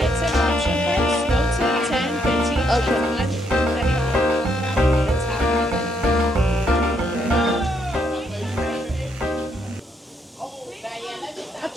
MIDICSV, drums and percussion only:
0, 0, Header, 1, 3, 480
1, 0, Start_track
1, 0, Key_signature, -3, "minor"
1, 0, Tempo, 316957
1, 32, Time_signature, 4, 2, 24, 8
1, 14832, End_track
2, 0, Start_track
2, 0, Title_t, "Two-headed folk drums"
2, 14, Note_on_c, 9, 37, 85
2, 22, Note_on_c, 9, 36, 80
2, 165, Note_off_c, 9, 37, 0
2, 174, Note_off_c, 9, 36, 0
2, 505, Note_on_c, 9, 37, 77
2, 656, Note_off_c, 9, 37, 0
2, 748, Note_on_c, 9, 37, 83
2, 900, Note_off_c, 9, 37, 0
2, 989, Note_on_c, 9, 37, 81
2, 1141, Note_off_c, 9, 37, 0
2, 1468, Note_on_c, 9, 36, 83
2, 1470, Note_on_c, 9, 37, 81
2, 1620, Note_off_c, 9, 36, 0
2, 1621, Note_off_c, 9, 37, 0
2, 1705, Note_on_c, 9, 37, 87
2, 1857, Note_off_c, 9, 37, 0
2, 1950, Note_on_c, 9, 36, 85
2, 1950, Note_on_c, 9, 37, 78
2, 2101, Note_off_c, 9, 37, 0
2, 2102, Note_off_c, 9, 36, 0
2, 2436, Note_on_c, 9, 37, 79
2, 2588, Note_off_c, 9, 37, 0
2, 2678, Note_on_c, 9, 37, 86
2, 2829, Note_off_c, 9, 37, 0
2, 2918, Note_on_c, 9, 37, 78
2, 3069, Note_off_c, 9, 37, 0
2, 3387, Note_on_c, 9, 37, 88
2, 3389, Note_on_c, 9, 36, 83
2, 3539, Note_off_c, 9, 37, 0
2, 3541, Note_off_c, 9, 36, 0
2, 3632, Note_on_c, 9, 37, 85
2, 3784, Note_off_c, 9, 37, 0
2, 3872, Note_on_c, 9, 36, 84
2, 3877, Note_on_c, 9, 37, 82
2, 4023, Note_off_c, 9, 36, 0
2, 4028, Note_off_c, 9, 37, 0
2, 4357, Note_on_c, 9, 37, 77
2, 4508, Note_off_c, 9, 37, 0
2, 4598, Note_on_c, 9, 37, 90
2, 4750, Note_off_c, 9, 37, 0
2, 4841, Note_on_c, 9, 37, 82
2, 4992, Note_off_c, 9, 37, 0
2, 5309, Note_on_c, 9, 36, 80
2, 5311, Note_on_c, 9, 37, 84
2, 5461, Note_off_c, 9, 36, 0
2, 5463, Note_off_c, 9, 37, 0
2, 5554, Note_on_c, 9, 37, 86
2, 5706, Note_off_c, 9, 37, 0
2, 5787, Note_on_c, 9, 36, 88
2, 5793, Note_on_c, 9, 37, 82
2, 5938, Note_off_c, 9, 36, 0
2, 5944, Note_off_c, 9, 37, 0
2, 6266, Note_on_c, 9, 37, 78
2, 6417, Note_off_c, 9, 37, 0
2, 6508, Note_on_c, 9, 37, 85
2, 6660, Note_off_c, 9, 37, 0
2, 6744, Note_on_c, 9, 37, 80
2, 6895, Note_off_c, 9, 37, 0
2, 7226, Note_on_c, 9, 36, 82
2, 7231, Note_on_c, 9, 37, 84
2, 7377, Note_off_c, 9, 36, 0
2, 7383, Note_off_c, 9, 37, 0
2, 7468, Note_on_c, 9, 37, 86
2, 7619, Note_off_c, 9, 37, 0
2, 7701, Note_on_c, 9, 37, 87
2, 7703, Note_on_c, 9, 36, 83
2, 7853, Note_off_c, 9, 37, 0
2, 7854, Note_off_c, 9, 36, 0
2, 8182, Note_on_c, 9, 37, 82
2, 8333, Note_off_c, 9, 37, 0
2, 8424, Note_on_c, 9, 37, 87
2, 8575, Note_off_c, 9, 37, 0
2, 8655, Note_on_c, 9, 37, 87
2, 8807, Note_off_c, 9, 37, 0
2, 9138, Note_on_c, 9, 36, 91
2, 9138, Note_on_c, 9, 37, 89
2, 9289, Note_off_c, 9, 36, 0
2, 9289, Note_off_c, 9, 37, 0
2, 9389, Note_on_c, 9, 37, 92
2, 9541, Note_off_c, 9, 37, 0
2, 9621, Note_on_c, 9, 36, 81
2, 9626, Note_on_c, 9, 37, 81
2, 9772, Note_off_c, 9, 36, 0
2, 9778, Note_off_c, 9, 37, 0
2, 10104, Note_on_c, 9, 37, 79
2, 10255, Note_off_c, 9, 37, 0
2, 10343, Note_on_c, 9, 37, 86
2, 10494, Note_off_c, 9, 37, 0
2, 10589, Note_on_c, 9, 37, 84
2, 10740, Note_off_c, 9, 37, 0
2, 11061, Note_on_c, 9, 36, 89
2, 11062, Note_on_c, 9, 37, 85
2, 11212, Note_off_c, 9, 36, 0
2, 11214, Note_off_c, 9, 37, 0
2, 11296, Note_on_c, 9, 37, 85
2, 11448, Note_off_c, 9, 37, 0
2, 11543, Note_on_c, 9, 36, 76
2, 11694, Note_off_c, 9, 36, 0
2, 12019, Note_on_c, 9, 37, 69
2, 12171, Note_off_c, 9, 37, 0
2, 12984, Note_on_c, 9, 37, 77
2, 12986, Note_on_c, 9, 36, 72
2, 13136, Note_off_c, 9, 37, 0
2, 13137, Note_off_c, 9, 36, 0
2, 13464, Note_on_c, 9, 36, 78
2, 13615, Note_off_c, 9, 36, 0
2, 13942, Note_on_c, 9, 37, 72
2, 14093, Note_off_c, 9, 37, 0
2, 14832, End_track
3, 0, Start_track
3, 0, Title_t, "Drums"
3, 17, Note_on_c, 9, 74, 74
3, 24, Note_on_c, 9, 56, 97
3, 169, Note_off_c, 9, 74, 0
3, 176, Note_off_c, 9, 56, 0
3, 504, Note_on_c, 9, 73, 73
3, 509, Note_on_c, 9, 63, 84
3, 512, Note_on_c, 9, 56, 68
3, 656, Note_off_c, 9, 73, 0
3, 661, Note_off_c, 9, 63, 0
3, 663, Note_off_c, 9, 56, 0
3, 752, Note_on_c, 9, 73, 73
3, 903, Note_off_c, 9, 73, 0
3, 990, Note_on_c, 9, 74, 69
3, 992, Note_on_c, 9, 56, 83
3, 994, Note_on_c, 9, 64, 89
3, 1141, Note_off_c, 9, 74, 0
3, 1143, Note_off_c, 9, 56, 0
3, 1145, Note_off_c, 9, 64, 0
3, 1466, Note_on_c, 9, 73, 73
3, 1473, Note_on_c, 9, 63, 85
3, 1485, Note_on_c, 9, 56, 69
3, 1617, Note_off_c, 9, 73, 0
3, 1624, Note_off_c, 9, 63, 0
3, 1636, Note_off_c, 9, 56, 0
3, 1710, Note_on_c, 9, 73, 77
3, 1861, Note_off_c, 9, 73, 0
3, 1948, Note_on_c, 9, 74, 69
3, 1957, Note_on_c, 9, 56, 105
3, 2099, Note_off_c, 9, 74, 0
3, 2108, Note_off_c, 9, 56, 0
3, 2427, Note_on_c, 9, 63, 78
3, 2431, Note_on_c, 9, 73, 71
3, 2447, Note_on_c, 9, 56, 71
3, 2579, Note_off_c, 9, 63, 0
3, 2583, Note_off_c, 9, 73, 0
3, 2598, Note_off_c, 9, 56, 0
3, 2670, Note_on_c, 9, 63, 68
3, 2670, Note_on_c, 9, 73, 72
3, 2821, Note_off_c, 9, 73, 0
3, 2822, Note_off_c, 9, 63, 0
3, 2896, Note_on_c, 9, 64, 88
3, 2907, Note_on_c, 9, 74, 72
3, 2926, Note_on_c, 9, 56, 88
3, 3048, Note_off_c, 9, 64, 0
3, 3058, Note_off_c, 9, 74, 0
3, 3077, Note_off_c, 9, 56, 0
3, 3383, Note_on_c, 9, 73, 69
3, 3390, Note_on_c, 9, 63, 87
3, 3390, Note_on_c, 9, 64, 72
3, 3398, Note_on_c, 9, 56, 70
3, 3534, Note_off_c, 9, 73, 0
3, 3541, Note_off_c, 9, 63, 0
3, 3541, Note_off_c, 9, 64, 0
3, 3549, Note_off_c, 9, 56, 0
3, 3622, Note_on_c, 9, 73, 75
3, 3773, Note_off_c, 9, 73, 0
3, 3874, Note_on_c, 9, 56, 100
3, 3874, Note_on_c, 9, 74, 73
3, 4025, Note_off_c, 9, 56, 0
3, 4025, Note_off_c, 9, 74, 0
3, 4345, Note_on_c, 9, 63, 78
3, 4356, Note_on_c, 9, 56, 68
3, 4357, Note_on_c, 9, 73, 73
3, 4497, Note_off_c, 9, 63, 0
3, 4507, Note_off_c, 9, 56, 0
3, 4508, Note_off_c, 9, 73, 0
3, 4587, Note_on_c, 9, 63, 68
3, 4596, Note_on_c, 9, 73, 74
3, 4739, Note_off_c, 9, 63, 0
3, 4748, Note_off_c, 9, 73, 0
3, 4829, Note_on_c, 9, 64, 87
3, 4839, Note_on_c, 9, 74, 70
3, 4840, Note_on_c, 9, 56, 84
3, 4980, Note_off_c, 9, 64, 0
3, 4990, Note_off_c, 9, 74, 0
3, 4992, Note_off_c, 9, 56, 0
3, 5309, Note_on_c, 9, 63, 84
3, 5311, Note_on_c, 9, 56, 71
3, 5311, Note_on_c, 9, 66, 78
3, 5312, Note_on_c, 9, 73, 74
3, 5460, Note_off_c, 9, 63, 0
3, 5462, Note_off_c, 9, 56, 0
3, 5462, Note_off_c, 9, 66, 0
3, 5464, Note_off_c, 9, 73, 0
3, 5550, Note_on_c, 9, 73, 76
3, 5701, Note_off_c, 9, 73, 0
3, 5775, Note_on_c, 9, 64, 71
3, 5791, Note_on_c, 9, 74, 72
3, 5793, Note_on_c, 9, 56, 100
3, 5926, Note_off_c, 9, 64, 0
3, 5942, Note_off_c, 9, 74, 0
3, 5945, Note_off_c, 9, 56, 0
3, 6261, Note_on_c, 9, 63, 81
3, 6265, Note_on_c, 9, 73, 72
3, 6269, Note_on_c, 9, 56, 69
3, 6413, Note_off_c, 9, 63, 0
3, 6417, Note_off_c, 9, 73, 0
3, 6421, Note_off_c, 9, 56, 0
3, 6509, Note_on_c, 9, 73, 74
3, 6660, Note_off_c, 9, 73, 0
3, 6732, Note_on_c, 9, 64, 90
3, 6749, Note_on_c, 9, 56, 83
3, 6756, Note_on_c, 9, 74, 75
3, 6884, Note_off_c, 9, 64, 0
3, 6900, Note_off_c, 9, 56, 0
3, 6907, Note_off_c, 9, 74, 0
3, 7207, Note_on_c, 9, 63, 82
3, 7226, Note_on_c, 9, 56, 73
3, 7240, Note_on_c, 9, 73, 74
3, 7358, Note_off_c, 9, 63, 0
3, 7378, Note_off_c, 9, 56, 0
3, 7391, Note_off_c, 9, 73, 0
3, 7467, Note_on_c, 9, 73, 78
3, 7618, Note_off_c, 9, 73, 0
3, 7703, Note_on_c, 9, 56, 106
3, 7711, Note_on_c, 9, 74, 75
3, 7855, Note_off_c, 9, 56, 0
3, 7862, Note_off_c, 9, 74, 0
3, 8171, Note_on_c, 9, 63, 83
3, 8175, Note_on_c, 9, 56, 66
3, 8185, Note_on_c, 9, 73, 74
3, 8322, Note_off_c, 9, 63, 0
3, 8327, Note_off_c, 9, 56, 0
3, 8336, Note_off_c, 9, 73, 0
3, 8420, Note_on_c, 9, 73, 76
3, 8572, Note_off_c, 9, 73, 0
3, 8653, Note_on_c, 9, 64, 93
3, 8655, Note_on_c, 9, 74, 74
3, 8661, Note_on_c, 9, 56, 87
3, 8805, Note_off_c, 9, 64, 0
3, 8807, Note_off_c, 9, 74, 0
3, 8812, Note_off_c, 9, 56, 0
3, 9132, Note_on_c, 9, 63, 86
3, 9144, Note_on_c, 9, 56, 74
3, 9144, Note_on_c, 9, 66, 76
3, 9147, Note_on_c, 9, 73, 74
3, 9284, Note_off_c, 9, 63, 0
3, 9295, Note_off_c, 9, 56, 0
3, 9295, Note_off_c, 9, 66, 0
3, 9298, Note_off_c, 9, 73, 0
3, 9378, Note_on_c, 9, 73, 80
3, 9529, Note_off_c, 9, 73, 0
3, 9607, Note_on_c, 9, 64, 72
3, 9621, Note_on_c, 9, 74, 78
3, 9623, Note_on_c, 9, 56, 103
3, 9759, Note_off_c, 9, 64, 0
3, 9772, Note_off_c, 9, 74, 0
3, 9774, Note_off_c, 9, 56, 0
3, 10096, Note_on_c, 9, 63, 89
3, 10098, Note_on_c, 9, 73, 75
3, 10108, Note_on_c, 9, 56, 69
3, 10108, Note_on_c, 9, 65, 98
3, 10247, Note_off_c, 9, 63, 0
3, 10249, Note_off_c, 9, 73, 0
3, 10260, Note_off_c, 9, 56, 0
3, 10260, Note_off_c, 9, 65, 0
3, 10341, Note_on_c, 9, 73, 70
3, 10342, Note_on_c, 9, 65, 90
3, 10346, Note_on_c, 9, 63, 71
3, 10492, Note_off_c, 9, 73, 0
3, 10494, Note_off_c, 9, 65, 0
3, 10497, Note_off_c, 9, 63, 0
3, 10581, Note_on_c, 9, 64, 87
3, 10584, Note_on_c, 9, 74, 75
3, 10592, Note_on_c, 9, 56, 90
3, 10732, Note_off_c, 9, 64, 0
3, 10735, Note_off_c, 9, 74, 0
3, 10743, Note_off_c, 9, 56, 0
3, 10816, Note_on_c, 9, 63, 98
3, 10828, Note_on_c, 9, 66, 90
3, 10968, Note_off_c, 9, 63, 0
3, 10974, Note_on_c, 9, 63, 74
3, 10979, Note_off_c, 9, 66, 0
3, 11060, Note_on_c, 9, 73, 74
3, 11074, Note_on_c, 9, 56, 73
3, 11074, Note_on_c, 9, 66, 103
3, 11125, Note_off_c, 9, 63, 0
3, 11211, Note_off_c, 9, 73, 0
3, 11225, Note_off_c, 9, 56, 0
3, 11225, Note_off_c, 9, 66, 0
3, 11300, Note_on_c, 9, 64, 76
3, 11309, Note_on_c, 9, 66, 101
3, 11310, Note_on_c, 9, 73, 80
3, 11451, Note_off_c, 9, 64, 0
3, 11461, Note_off_c, 9, 66, 0
3, 11461, Note_off_c, 9, 73, 0
3, 11539, Note_on_c, 9, 63, 30
3, 11544, Note_on_c, 9, 74, 64
3, 11690, Note_off_c, 9, 63, 0
3, 11696, Note_off_c, 9, 74, 0
3, 12019, Note_on_c, 9, 63, 83
3, 12021, Note_on_c, 9, 73, 66
3, 12171, Note_off_c, 9, 63, 0
3, 12173, Note_off_c, 9, 73, 0
3, 12257, Note_on_c, 9, 73, 60
3, 12409, Note_off_c, 9, 73, 0
3, 12497, Note_on_c, 9, 63, 33
3, 12498, Note_on_c, 9, 74, 64
3, 12648, Note_off_c, 9, 63, 0
3, 12649, Note_off_c, 9, 74, 0
3, 12738, Note_on_c, 9, 63, 65
3, 12890, Note_off_c, 9, 63, 0
3, 12978, Note_on_c, 9, 63, 74
3, 12980, Note_on_c, 9, 73, 62
3, 13130, Note_off_c, 9, 63, 0
3, 13131, Note_off_c, 9, 73, 0
3, 13220, Note_on_c, 9, 73, 65
3, 13372, Note_off_c, 9, 73, 0
3, 13463, Note_on_c, 9, 74, 63
3, 13464, Note_on_c, 9, 63, 33
3, 13614, Note_off_c, 9, 74, 0
3, 13615, Note_off_c, 9, 63, 0
3, 13948, Note_on_c, 9, 63, 85
3, 13961, Note_on_c, 9, 73, 63
3, 14099, Note_off_c, 9, 63, 0
3, 14113, Note_off_c, 9, 73, 0
3, 14183, Note_on_c, 9, 63, 58
3, 14190, Note_on_c, 9, 73, 66
3, 14335, Note_off_c, 9, 63, 0
3, 14341, Note_off_c, 9, 73, 0
3, 14422, Note_on_c, 9, 63, 33
3, 14428, Note_on_c, 9, 74, 62
3, 14573, Note_off_c, 9, 63, 0
3, 14579, Note_off_c, 9, 74, 0
3, 14658, Note_on_c, 9, 63, 66
3, 14809, Note_off_c, 9, 63, 0
3, 14832, End_track
0, 0, End_of_file